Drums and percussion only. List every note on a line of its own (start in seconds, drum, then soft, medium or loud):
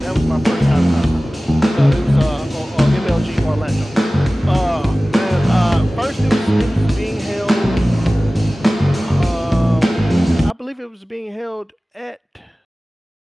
0.03 closed hi-hat medium
0.16 kick medium
0.16 closed hi-hat medium
0.45 snare loud
0.45 clap loud
0.45 closed hi-hat medium
0.62 closed hi-hat medium
0.75 open hi-hat medium
1.04 kick loud
1.04 closed hi-hat medium
1.34 closed hi-hat medium
1.63 snare medium
1.63 clap medium
1.63 closed hi-hat medium
1.92 kick medium
1.92 closed hi-hat medium
2.21 kick medium
2.21 closed hi-hat medium
2.38 closed hi-hat medium
2.50 closed hi-hat medium
2.78 snare loud
2.78 clap medium
2.78 closed hi-hat medium
3.09 kick loud
3.09 open hi-hat medium
3.38 kick loud
3.38 closed hi-hat medium
3.68 closed hi-hat medium
3.97 snare medium
3.97 clap medium
3.97 closed hi-hat medium
4.26 kick medium
4.26 closed hi-hat medium
4.55 kick medium
4.55 closed hi-hat medium
4.84 kick medium
4.84 closed hi-hat medium
5.13 snare loud
5.13 clap loud
5.13 closed hi-hat medium
5.30 closed hi-hat medium
5.44 open hi-hat medium
5.72 kick loud
5.72 closed hi-hat medium
6.02 closed hi-hat medium
6.32 snare loud
6.32 clap medium
6.32 closed hi-hat medium
6.61 kick medium
6.61 closed hi-hat medium
6.89 kick medium
6.89 closed hi-hat loud
7.06 closed hi-hat soft
7.19 closed hi-hat medium
7.48 snare loud
7.48 clap loud
7.48 closed hi-hat medium
7.77 kick loud
7.77 open hi-hat medium
8.06 kick loud
8.06 closed hi-hat medium
8.35 closed hi-hat medium
8.65 snare medium
8.65 clap medium
8.65 closed hi-hat medium
8.94 closed hi-hat medium
9.23 kick medium
9.23 closed hi-hat loud
9.52 kick medium
9.52 closed hi-hat medium
9.81 snare loud
9.81 clap loud
9.81 closed hi-hat medium
10.10 open hi-hat medium
10.26 closed hi-hat soft
10.39 kick loud
10.39 closed hi-hat medium